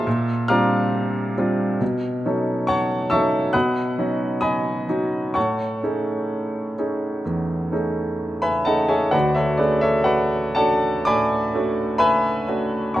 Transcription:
Already playing: E5 A5 C6 E6
0.07 A#2
0.48 G3 C4 D4 F4 F5 A#5 D6 F6
1.38 G3 C4 D4 F4
1.81 B2
2.25 F#3 C#4 D#4 A4
2.67 C#5 F#5 A5 C#6
3.10 F#3 C#4 D#4 A4 E5 A5 C#6 E6
3.53 B2 F#5 B5 D#6 F#6
3.98 F#3 C#4 D#4 F#4
4.41 D#5 G#5 B5 D#6
4.88 F#3 C#4 D#4 F#4
5.34 A2 C#5 F#5 A5 C#6
5.83 A3 C#4 D#4 G#4
6.78 A3 C#4 D#4 G#4
7.25 E2
7.72 A3 C#4 D#4 G#4
8.42 B4 E5 G#5 B5
8.65 A3 C#4 D#4 G#4 A4 D#5 F#5 A5
8.88 G#4 C#5 E5 G#5
9.11 D2 F#4 B4 D5 F#5
9.35 A4 C#5 E5
9.57 A3 C#4 D4 F#4 G#4 B4 D5
9.81 A4 C#5 E5
10.04 F#4 B4 D5 F#5
10.55 A3 C#4 D4 F#4 A4 D5 F#5 A5
11.05 A2 D5 G#5 B5 D6
11.54 A3 C#4 D4 F#4
11.98 B4 E5 G#5 B5
12.47 A3 C#4 D4 F#4
12.94 C#2 C#5 F#5 A#5 C#6

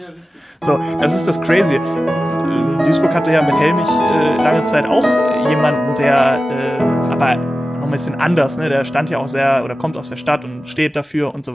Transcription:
0.62 E3 G#5
0.74 G#4
0.87 E4
0.99 B3 F#5
1.11 E3 E5
1.25 G#4
1.36 E4
1.48 B3 D#5
1.59 E3 C#5
1.72 G#4
1.84 E4
1.96 B3 B4
2.07 E3 C#5
2.20 G#4
2.32 E4
2.44 C#4
2.56 E3
2.68 G#4
2.79 E4 D#5
2.92 C#4
3.03 E3 E5
3.17 A4
3.28 E4
3.41 C#4 F#5
3.52 G#3 B5
3.64 G#4
3.76 E4
3.88 B3 A5
4.00 G#3 G#5
4.13 G#4
4.26 E4
4.39 B3 F#5
4.50 A3 E5
4.64 A4
4.78 E4
4.91 C#4
5.03 B3 D#5
5.18 A4
5.32 B3
5.45 A4 C#5
5.59 B3 D#5
5.73 B3
5.88 A4
6.02 B3 E5
6.17 B3 F#5
6.33 A4
6.49 B3
6.65 A4
6.79 E2 B2 G#3 B3 E4 G#4 E5

